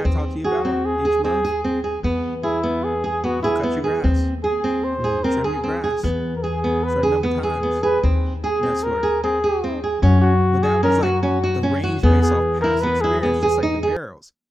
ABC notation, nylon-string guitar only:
X:1
M:5/4
L:1/8
Q:1/4=150
K:Elyd
V:1 name="Nylon-string guitar"
^B,2 G B,2 G B, G B, G | B,2 G B,2 G B, G B, G | ^B,2 G B,2 G B, G B, G | B,2 G B,2 G B, G B, G |
^B,2 G B,2 G B, G B, G | C2 z F C F C F C F | B,2 z E B, E B, G D G |]